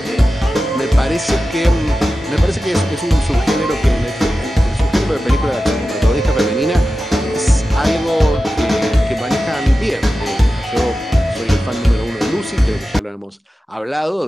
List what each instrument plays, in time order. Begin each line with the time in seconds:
0.05 steel-string acoustic guitar C4 F#4, muted upright bass stroke, snare, ride
0.19 upright bass A1, steel-string acoustic guitar A2, honky-tonk piano C#5 E5 A5, kick, ride
0.41 clean electric guitar A4, honky-tonk piano C#5 E5 A5, muted upright bass stroke, kick, snare, ride
0.55 upright bass C#2, steel-string acoustic guitar E3 G3 C#4 E4, clean electric guitar C5, honky-tonk piano E5 A5, snare, ride
0.77 upright bass C#2, steel-string acoustic guitar C#4 E4, clean electric guitar A4, honky-tonk piano C#5 E5 A5, ride
0.92 upright bass A1, steel-string acoustic guitar E2, clean electric guitar E4, honky-tonk piano C#5 E5 A5, kick, snare, ride
1.15 honky-tonk piano C#5 E5 A5, muted upright bass stroke, ride
1.28 upright bass A1, steel-string acoustic guitar E3 G3 C#4 E4, honky-tonk piano C#5 E5 A5, snare, ride
1.52 steel-string acoustic guitar C#4 E4, honky-tonk piano C#5 E5 A5, muted upright bass stroke, ride
1.64 upright bass A1, steel-string acoustic guitar A2, honky-tonk piano C#5 E5 A5, kick, ride
1.87 honky-tonk piano C#5 E5 A5, muted upright bass stroke, kick, snare, ride
2.01 upright bass C#2, steel-string acoustic guitar E3 G3 C#4 E4, honky-tonk piano C#5 E5 A5, snare, ride
2.24 steel-string acoustic guitar C#4 E4, honky-tonk piano C#5 E5 A5, muted upright bass stroke, ride
2.38 upright bass E2, steel-string acoustic guitar E2, honky-tonk piano C#5 E5 A5, kick, snare, ride
2.61 honky-tonk piano C#5 E5 A5, muted upright bass stroke, snare, ride
2.74 upright bass F#2, steel-string acoustic guitar E3 G3 C#4 E4, honky-tonk piano C#5 E5 A5, snare, ride
2.97 steel-string acoustic guitar C#4 E4, honky-tonk piano C#5 E5 A5, muted upright bass stroke, ride
3.11 upright bass E1, steel-string acoustic guitar E2, honky-tonk piano B4 E5 G#5, kick, ride
3.33 clean electric guitar G4, honky-tonk piano B4 E5 G#5, muted upright bass stroke, kick, ride
3.46 upright bass G#1, steel-string acoustic guitar D3 G#3 B3 E4, clean electric guitar C5, snare, ride
3.69 upright bass G#1, steel-string acoustic guitar B3 E4, clean electric guitar G4, honky-tonk piano B4 E5 G#5, ride
3.83 upright bass E1, steel-string acoustic guitar B2, clean electric guitar E4, honky-tonk piano B4 E5 G#5, kick, snare, ride
4.07 honky-tonk piano B4 E5 G#5, muted upright bass stroke, ride
4.19 upright bass E1, steel-string acoustic guitar D3 G#3 B3 E4, honky-tonk piano B4 E5 G#5, snare, ride
4.42 steel-string acoustic guitar B3 E4, honky-tonk piano B4 E5 G#5, muted upright bass stroke, ride
4.56 upright bass E1, steel-string acoustic guitar E2, honky-tonk piano B4 E5 G#5, kick, ride
4.79 honky-tonk piano B4 E5 G#5, muted upright bass stroke, kick, ride
4.93 upright bass G#1, steel-string acoustic guitar D3 G#3 B3 E4, honky-tonk piano B4 E5, snare, ride
5.15 steel-string acoustic guitar B3 E4, honky-tonk piano B4 E5 G#5, muted upright bass stroke, ride
5.29 upright bass B1, steel-string acoustic guitar B2, honky-tonk piano B4 E5, clean electric guitar C6, kick, snare, ride
5.42 clean electric guitar G5
5.52 honky-tonk piano B4 E5 G#5, clean electric guitar E5, muted upright bass stroke, snare, ride
5.65 upright bass C#2, steel-string acoustic guitar D3 G#3 B3 E4, honky-tonk piano B4 E5 G#5, clean electric guitar D5, snare, ride
5.79 clean electric guitar E5
5.88 steel-string acoustic guitar B3 E4, honky-tonk piano B4 E5 G#5, clean electric guitar D#5, muted upright bass stroke, snare, ride
6.02 upright bass D2, steel-string acoustic guitar D3, clean electric guitar D5, honky-tonk piano D5 F#5 A5, kick, ride
6.14 clean electric guitar C5
6.25 clean electric guitar C5, honky-tonk piano D5 F#5 A5, muted upright bass stroke, kick, snare, ride
6.39 upright bass F#2, steel-string acoustic guitar D3 A3 C4 F#4, honky-tonk piano D5 F#5 A5, snare, ride
6.61 upright bass F#2, steel-string acoustic guitar C4 F#4, honky-tonk piano D5 F#5 A5, ride
6.75 upright bass D2, steel-string acoustic guitar A2, honky-tonk piano D5 F#5 A5, kick, ride
6.98 honky-tonk piano D5 F#5 A5, muted upright bass stroke, snare, ride
7.11 upright bass D2, steel-string acoustic guitar D3 A3 C4 F#4, honky-tonk piano D5 F#5 A5, snare, ride
7.34 steel-string acoustic guitar C4 F#4, honky-tonk piano D5 F#5 A5, muted upright bass stroke, ride
7.47 upright bass A1, steel-string acoustic guitar A2, honky-tonk piano C#5 E5 A5, kick, ride
7.70 honky-tonk piano C#5 E5 A5, muted upright bass stroke, kick, snare, ride
7.83 upright bass C#2, steel-string acoustic guitar E3 G3 C#4 E4, honky-tonk piano C#5, clean electric guitar E5, snare, ride
7.96 clean electric guitar G5
8.07 steel-string acoustic guitar C#4 E4, honky-tonk piano C#5 E5 A5, clean electric guitar E5, muted upright bass stroke, ride
8.20 upright bass E1, honky-tonk piano B4 G#5, clean electric guitar C5, kick, snare
8.33 clean electric guitar E5
8.43 honky-tonk piano B4 E5 G#5, clean electric guitar G5, muted upright bass stroke, snare
8.57 upright bass C#2, steel-string acoustic guitar D3 G#3 B3 E4, honky-tonk piano B4 E5 G#5, clean electric guitar E5, snare
8.62 clean electric guitar E5
8.69 clean electric guitar E5, snare
8.80 steel-string acoustic guitar B3 E4, honky-tonk piano B4 E5 G#5, clean electric guitar C#5, muted upright bass stroke, snare
8.93 upright bass A1, steel-string acoustic guitar A2, clean electric guitar E5, kick, snare, ride
9.16 clean electric guitar F#5, muted upright bass stroke, ride
9.30 upright bass C#2, steel-string acoustic guitar E3 G3 C#4 E4, clean electric guitar E5, snare, ride
9.53 upright bass C#2, steel-string acoustic guitar C#4 E4, clean electric guitar F#5, ride
9.66 upright bass A1, steel-string acoustic guitar E2, clean electric guitar G5, kick, ride
9.89 muted upright bass stroke, ride
10.03 upright bass A1, steel-string acoustic guitar E3 G3 C#4 E4, kick, snare, ride
10.20 clean electric guitar A5
10.26 steel-string acoustic guitar C#4 E4, clean electric guitar G5, muted upright bass stroke, snare, ride
10.39 upright bass A1, steel-string acoustic guitar A2, clean electric guitar A5, kick, ride
10.63 clean electric guitar F#5, muted upright bass stroke, ride
10.75 upright bass C#2, steel-string acoustic guitar E3 G3 C#4 E4, snare, ride
10.99 steel-string acoustic guitar C#4 E4, muted upright bass stroke, ride
11.12 upright bass E2, steel-string acoustic guitar E2, clean electric guitar E5, kick, snare, ride
11.35 clean electric guitar C#5, muted upright bass stroke, snare, ride
11.48 upright bass F#2, steel-string acoustic guitar E3 G3 C#4 E4, clean electric guitar C#5, kick, snare, ride
11.71 steel-string acoustic guitar C#4 E4, muted upright bass stroke, snare, ride
11.84 upright bass A1, steel-string acoustic guitar A2, kick, ride
12.07 muted upright bass stroke, ride
12.21 upright bass C#2, steel-string acoustic guitar E3 G3 C#4 E4, snare, ride
12.44 upright bass C#2, steel-string acoustic guitar C#4 E4, ride
12.58 upright bass A1, steel-string acoustic guitar E2, kick, ride
12.80 muted upright bass stroke, ride
12.94 upright bass A1, steel-string acoustic guitar E3 G3 C#4 E4, kick, snare, ride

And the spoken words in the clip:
Eh, me parece que, mm, me parece que es, un subgénero que Netflix, el, subgénero de película de acción con protagonista femenina es algo que, manejan bien. Eh, yo soy el fan número uno de Lucy, creo que ya lo hemos hablado,